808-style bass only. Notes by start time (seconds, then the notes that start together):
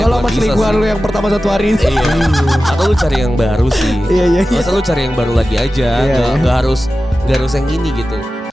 0.06 E1
1.83 E1
2.27 E2
2.93 G1
3.59 G1
5.36 G1
6.46 A1
7.12 A1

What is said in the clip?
So kalau mas selingkuhan lu yang pertama satu hari itu. Iya. Atau lu cari yang baru sih. Iya, iya, iya. Masa lu cari yang baru lagi aja, Iya, nggak iya. nggak harus nggak harus yang ini gitu.